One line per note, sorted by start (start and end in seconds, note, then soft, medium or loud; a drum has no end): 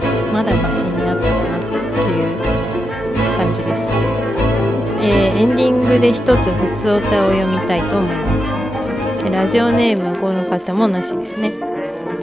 0.00 0.10 A1 medium
0.00 0.10 A2 medium
0.00 0.50 A2 medium
0.00 2.40 E3 medium
0.00 2.40 A3 medium
0.00 1.51 B3 soft
0.00 2.40 B3 medium
0.00 2.40 C#4 medium
0.00 0.25 C#4 medium
0.00 2.44 E4 medium
0.00 2.40 B4 soft
0.00 0.25 B4 medium
0.00 2.43 C#5 medium
0.00 0.25 E5 medium
0.00 taiko medium
0.26 0.35 A2 soft
0.26 0.37 C#4 medium
0.26 0.34 B4 medium
0.26 0.35 E5 soft
0.50 0.59 A1 medium
0.50 0.58 A2 medium
0.50 1.95 A2 medium
0.50 0.74 C#4 medium
0.50 0.73 B4 medium
0.50 0.73 E5 medium
0.50 taiko medium
0.74 0.83 A2 medium
0.74 0.83 C#4 soft
0.74 0.82 B4 soft
0.74 0.83 E5 medium
0.98 1.08 A1 soft
0.98 1.07 A2 medium
0.98 1.47 A3 soft
0.98 1.08 C#4 soft
0.98 1.06 A4 medium
0.98 1.07 C#5 soft
1.22 1.31 A2 medium
1.22 1.46 C#4 medium
1.22 1.45 B4 medium
1.22 1.46 E5 medium
1.22 taiko medium
1.48 4.85 A3 medium
1.71 1.80 A2 soft
1.71 1.80 C#4 medium
1.71 1.79 A4 medium
1.71 1.80 C#5 medium
1.95 2.04 A1 medium
1.95 2.04 A2 medium
1.95 2.43 A2 medium
1.95 2.18 C#4 medium
1.95 2.18 B4 medium
1.95 2.18 E5 medium
2.19 2.28 A2 medium
2.19 2.27 C#4 medium
2.19 2.27 B4 medium
2.19 2.28 E5 medium
2.44 2.53 A1 medium
2.44 2.52 A2 medium
2.44 2.92 A2 medium
2.44 6.15 E3 medium
2.44 6.15 A3 medium
2.44 6.14 B3 medium
2.44 6.14 C#4 medium
2.44 2.67 C#4 medium
2.44 6.28 E4 medium
2.44 2.66 B4 medium
2.44 6.28 B4 medium
2.44 6.27 C#5 soft
2.44 2.67 E5 medium
2.44 taiko medium
2.67 2.76 A2 soft
2.67 2.76 C#4 soft
2.67 2.75 B4 soft
2.67 2.76 E5 soft
2.93 3.40 A2 medium
3.16 3.25 A2 medium
3.16 3.39 C#4 medium
3.16 3.39 B4 medium
3.16 3.39 E5 medium
3.16 taiko medium
3.40 3.50 A1 soft
3.40 3.49 A2 soft
3.40 3.89 A2 medium
3.40 3.50 C#4 soft
3.40 3.49 B4 medium
3.40 3.48 E5 soft
3.65 3.73 A2 soft
3.65 3.73 C#4 medium
3.65 3.74 A4 soft
3.65 3.74 C#5 soft
3.89 3.97 A1 medium
3.89 4.37 A2 medium
3.89 3.98 A2 medium
3.89 4.12 C#4 medium
3.89 4.11 B4 medium
3.89 4.12 E5 medium
3.89 taiko medium
4.12 4.22 A2 soft
4.12 4.22 C#4 soft
4.12 4.21 B4 soft
4.12 4.23 E5 soft
4.37 4.46 A1 medium
4.37 4.46 A2 medium
4.37 5.82 A2 medium
4.37 4.60 C#4 medium
4.37 4.59 B4 medium
4.37 4.60 E5 medium
4.37 taiko medium
4.60 4.70 A2 medium
4.60 4.70 C#4 medium
4.60 4.68 B4 soft
4.60 4.71 E5 medium
4.84 4.95 A1 soft
4.84 4.94 A2 soft
4.84 5.34 A3 soft
4.84 4.95 C#4 soft
4.84 4.92 A4 medium
4.84 4.95 C#5 soft
5.09 5.18 A2 medium
5.09 5.34 C#4 medium
5.09 5.32 B4 medium
5.09 5.33 E5 medium
5.09 taiko medium
5.35 6.35 A3 soft
5.58 5.67 A2 soft
5.58 5.68 C#4 soft
5.58 5.66 A4 medium
5.58 5.67 C#5 soft
5.82 5.91 A1 medium
5.82 5.91 A2 medium
5.82 6.35 A2 soft
5.82 6.06 C#4 medium
5.82 6.05 B4 medium
5.82 6.06 E5 medium
6.07 6.15 A2 medium
6.07 6.16 C#4 medium
6.07 6.15 B4 medium
6.07 6.17 E5 soft
6.30 6.40 G#1 medium
6.30 6.39 G#2 medium
6.30 6.79 G#2 medium
6.30 9.84 D#3 medium
6.30 9.84 G#3 medium
6.30 9.84 C4 medium
6.30 9.84 D#4 medium
6.30 6.55 D#4 medium
6.30 6.53 C5 medium
6.30 9.84 C5 medium
6.30 9.84 D#5 medium
6.30 6.55 G#5 medium
6.30 taiko medium
6.54 6.63 G#2 soft
6.54 6.64 D#4 soft
6.54 6.62 C5 soft
6.54 6.65 G#5 soft
6.80 7.27 G#2 soft
7.03 7.11 G#2 medium
7.03 7.27 D#4 medium
7.03 7.26 C5 medium
7.03 7.27 G#5 medium
7.03 taiko medium
7.28 7.37 G#1 soft
7.28 7.36 G#2 soft
7.28 7.76 G#2 soft
7.28 7.37 D#4 soft
7.28 7.36 C5 soft
7.28 7.36 G#5 soft
7.51 7.59 G#2 soft
7.51 7.61 D#4 soft
7.51 7.60 G#4 soft
7.51 7.61 D#5 soft
7.75 7.85 G#1 medium
7.75 7.83 G#2 medium
7.75 8.24 G#2 soft
7.75 8.00 D#4 medium
7.75 8.00 C5 medium
7.75 7.99 G#5 medium
7.75 taiko medium
7.99 8.07 G#2 soft
7.99 8.10 D#4 soft
7.99 8.09 C5 soft
7.99 8.08 G#5 soft
8.24 8.33 G#1 medium
8.24 8.32 G#2 medium
8.24 9.69 G#2 medium
8.24 8.48 D#4 soft
8.24 8.47 C5 soft
8.24 8.48 G#5 medium
8.24 taiko medium
8.48 8.56 G#2 soft
8.48 8.58 D#4 soft
8.48 8.56 C5 soft
8.48 8.57 G#5 soft
8.72 8.82 G#1 soft
8.72 8.81 G#2 soft
8.72 9.22 G#3 soft
8.72 8.83 D#4 soft
8.72 8.80 G#4 soft
8.72 8.81 D#5 soft
8.96 9.05 G#2 medium
8.96 9.21 D#4 medium
8.96 9.19 C5 soft
8.96 9.20 G#5 soft
8.96 taiko medium
9.23 9.84 G#3 soft
9.44 9.53 G#2 soft
9.44 9.52 G#4 soft
9.44 9.54 D#5 soft
9.48 9.56 D#4 soft
9.69 9.78 G#1 soft
9.69 9.77 G#2 soft
9.69 9.84 G#2 soft
9.69 9.84 D#4 medium
9.69 9.84 C5 soft
9.69 9.84 G#5 soft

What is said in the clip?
まだマシになったかなっていう感じです。えー、エンディングで一つ普通歌を読みたいと思います。ラジオネームこの方もなしですね。